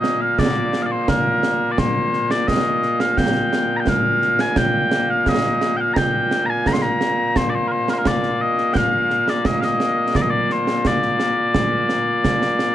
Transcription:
Already playing: A#2 A#3 D#5
0.04 snare
0.21 F5
0.39 D5, concert bass drum, snare
0.73 snare
0.82 D5 F5
0.91 C5
1.08 A#4, concert bass drum, snare
1.43 snare
1.71 D5
1.78 C5, concert bass drum, snare
2.13 snare
2.31 D5, snare
2.48 D#5, concert bass drum, snare
2.83 snare
3.00 F5, snare
3.17 G5, concert bass drum, snare
3.53 snare
3.77 G5 A#5
3.87 F5, concert bass drum, snare
4.22 snare
4.39 G#5, snare
4.56 G5, concert bass drum, snare
4.92 snare
5.10 F5
5.26 D#5, concert bass drum, snare
5.44 snare
5.61 snare
5.77 F5 G5
5.93 A#5, concert bass drum, snare
5.97 G5
6.31 snare
6.46 A#5
6.50 G#5
6.66 A#5, concert bass drum, snare
6.73 C6
6.82 A#5
7.01 snare
7.36 C5, concert bass drum, snare
7.49 D5
7.55 C5
7.68 A#4 C5
7.88 A#4, snare
7.93 C5
7.98 A#4
8.05 D5, concert bass drum, snare
8.23 snare
8.42 D#5
8.58 snare
8.73 F5 G5, concert bass drum, snare
9.10 snare
9.28 D5, snare
9.45 D#5, concert bass drum, snare
9.61 D#5 F5, snare
9.80 snare
10.15 D5, concert bass drum, snare
10.22 D#5
10.30 D5
10.50 C5, snare
10.67 snare
10.85 D5, concert bass drum, snare
11.02 snare
11.20 snare
11.55 concert bass drum, snare
11.89 snare
12.25 concert bass drum, snare
12.42 snare
12.59 snare

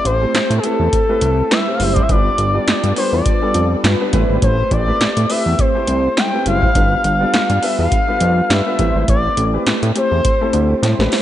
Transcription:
Already playing: A3 C4 G4
0.05 A1 C5, closed hi-hat
0.21 A3 C4 E4 G4 C5
0.34 A2, snare, clap, closed hi-hat
0.50 A2, closed hi-hat
0.58 G#4
0.63 A3 C4 E4 G4 A4 B4, closed hi-hat
0.80 E2
0.93 kick, closed hi-hat
1.09 A3 C4 E4 G4 B4
1.21 C2, closed hi-hat
1.51 G3 E4 B4 E5, snare, clap, closed hi-hat
1.67 A3 C4 E4 G4 C5
1.75 F5
1.80 F#1 G3 E4 C5 E5, open hi-hat
1.93 D5, kick, closed hi-hat
2.02 E5
2.09 G1 G3 B3 D4 F4 A4 B4 D5, kick, closed hi-hat
2.38 G1, closed hi-hat
2.54 G3 B3 D4 F4 D5
2.67 G2, snare, clap, closed hi-hat
2.84 G2, closed hi-hat
2.96 G3 B3 D4 F4 B4 C5, open hi-hat
3.13 E2 D5
3.26 kick, closed hi-hat
3.42 G3 B3 D4 F4 A4
3.54 F2, closed hi-hat
3.84 G2 G3 F4 B4, snare, clap, closed hi-hat
4.00 G3 B3 D4 F4 B4
4.13 A1 G3 A3 C4 E4 G4 B4 C5, kick, closed hi-hat
4.29 G#1
4.42 A1 C5, kick, closed hi-hat
4.71 A1 D5, kick, closed hi-hat
4.87 A3 C4 E4 G4 B4
5.01 A2, snare, clap, closed hi-hat
5.17 A2, closed hi-hat
5.29 A3 C4 E4 G4 B4 E5, open hi-hat
5.46 E2
5.59 C5, kick, closed hi-hat
5.75 A3 C4 E4 G4 C5
5.87 C2, closed hi-hat
6.17 G3 E4 C5 G5, snare, clap, closed hi-hat
6.33 A3 C4 E4 G4 B4
6.46 F#1 G3 E4 C5 F5, closed hi-hat
6.62 kick
6.75 G1 G3 B3 D4 F4 A4 B4, kick, closed hi-hat
7.04 G1, closed hi-hat
7.20 G3 B3 D4 F4 D5
7.34 G2, snare, clap, closed hi-hat
7.50 G2, closed hi-hat
7.62 G3 B3 D4 F4 B4 E5, open hi-hat
7.79 E2 F5
7.92 kick, closed hi-hat
8.08 G3 B3 D4 F4 B4
8.20 F2, closed hi-hat
8.50 G2 G3 F4 B4 E5, snare, clap, closed hi-hat
8.66 G3 B3 D4 F4 B4
8.78 A1 G3 A3 C4 E4 G4 B4 C5, kick, closed hi-hat
8.95 G#1
9.08 A1 D5, kick, closed hi-hat
9.37 A1, closed hi-hat
9.53 A3 C4 E4 G4 B4
9.66 A2, snare, clap, closed hi-hat
9.83 A2, closed hi-hat
9.95 A3 C4 E4 G4 C5, closed hi-hat
10.12 E2
10.25 kick, closed hi-hat
10.41 A3 C4 E4 G4 A4
10.53 D2, closed hi-hat
10.83 A2 G3 E4 C5, snare, closed hi-hat
10.99 A1 A3 C4 E4 G4 B4, snare
11.12 G3 E4 C5, snare, open hi-hat

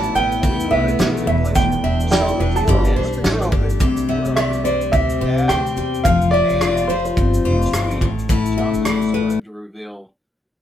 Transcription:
Already playing: A2 E3 A3 B3 E4 D5 A5
0.03 shaker
0.15 A1 B3 B4 G5, shaker
0.32 shaker
0.43 E2 E4, kick, shaker
0.60 shaker
0.71 C2 B3 B4 E5
0.88 shaker
0.99 B1 A3, snare, shaker
1.17 shaker
1.27 E1 E2 G3 D4 E5
1.45 shaker
1.55 E2 G5, kick, shaker
1.72 shaker
1.84 E1 D4 E5
2.00 shaker
2.11 E4 D5 G5, snare, shaker
2.28 shaker
2.40 E1 D4 B4
2.56 A5, shaker
2.68 G1 G3 A3, kick, shaker
2.85 shaker
2.96 B1 D4 C5
3.13 shaker
3.24 A1 A3, snare, shaker
3.42 shaker
3.52 G1 G4, kick
3.70 shaker
3.80 C2 C3 G4, kick, shaker
3.97 shaker
4.09 G3 E5
4.25 C2, shaker
4.36 G4 D5 E5, cross-stick, shaker
4.53 shaker
4.64 G3 C5 D5, shaker
4.81 shaker
4.92 D2 C4 E5, kick, shaker
5.10 shaker
5.21 C2 G4 C5
5.38 shaker
5.48 D2 C4 G5, cross-stick, shaker
5.66 shaker
5.77 E2 G3, shaker
5.94 shaker
6.04 F1 F3 F4 F5, kick, shaker
6.22 shaker
6.31 G3 D5 E5
6.49 F1, shaker
6.61 F4 D5, cross-stick, shaker
6.77 shaker
6.87 G3 C5, shaker
7.05 C5, shaker
7.17 G1 C4, kick, shaker
7.34 shaker
7.45 F1 F4 C5
7.62 shaker
7.73 G1 C4, cross-stick, shaker
7.91 shaker
8.01 A1 A2, kick
8.19 shaker
8.29 A2 E4, kick, shaker
8.46 shaker
8.57 A3 E5
8.74 A1, shaker
8.85 E4 D5, cross-stick, shaker
9.02 shaker
9.14 A3 B4
9.30 shaker

